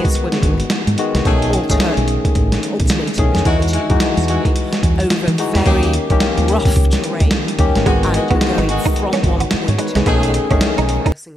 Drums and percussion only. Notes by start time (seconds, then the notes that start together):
0.05 kick, closed hi-hat
0.15 closed hi-hat
0.32 snare, closed hi-hat
0.43 kick, closed hi-hat
0.60 closed hi-hat
0.70 snare, closed hi-hat
0.87 closed hi-hat
0.98 closed hi-hat
1.15 snare, closed hi-hat
1.25 kick, closed hi-hat
1.42 closed hi-hat
1.53 closed hi-hat
1.70 kick, closed hi-hat
1.80 snare, closed hi-hat
1.97 closed hi-hat
2.08 closed hi-hat
2.25 kick, closed hi-hat
2.35 kick, closed hi-hat
2.52 snare, closed hi-hat
2.63 closed hi-hat
2.80 kick, closed hi-hat
2.90 snare, closed hi-hat
3.07 closed hi-hat
3.18 kick, closed hi-hat
3.35 snare, closed hi-hat
3.45 kick, closed hi-hat
3.62 closed hi-hat
3.73 closed hi-hat
3.90 kick, closed hi-hat
4.00 snare, closed hi-hat
4.17 closed hi-hat
4.28 closed hi-hat
4.45 kick, closed hi-hat
4.56 closed hi-hat
4.73 snare, closed hi-hat
4.83 kick, closed hi-hat
5.00 closed hi-hat
5.10 snare, closed hi-hat
5.28 closed hi-hat
5.38 closed hi-hat
5.55 snare, closed hi-hat
5.66 kick, closed hi-hat
5.83 closed hi-hat
5.93 closed hi-hat
6.10 kick, closed hi-hat
6.20 snare, closed hi-hat
6.38 closed hi-hat
6.48 closed hi-hat
6.65 kick, closed hi-hat
6.76 kick, closed hi-hat
6.93 snare, closed hi-hat
7.04 closed hi-hat
7.20 kick, closed hi-hat
7.31 snare, closed hi-hat
7.48 closed hi-hat
7.59 kick, closed hi-hat
7.76 snare, closed hi-hat
7.86 kick, closed hi-hat
8.03 closed hi-hat
8.14 closed hi-hat
8.31 kick, closed hi-hat
8.41 snare, closed hi-hat
8.58 closed hi-hat
8.69 closed hi-hat
8.86 kick, closed hi-hat
8.96 closed hi-hat
9.13 snare, closed hi-hat
9.23 kick, closed hi-hat
9.40 closed hi-hat
9.51 snare, closed hi-hat
9.68 closed hi-hat
9.79 closed hi-hat
9.95 snare, closed hi-hat
10.06 kick, closed hi-hat
10.23 closed hi-hat
10.34 closed hi-hat
10.51 kick, closed hi-hat
10.61 snare, closed hi-hat
10.78 closed hi-hat
10.89 closed hi-hat
11.06 kick, closed hi-hat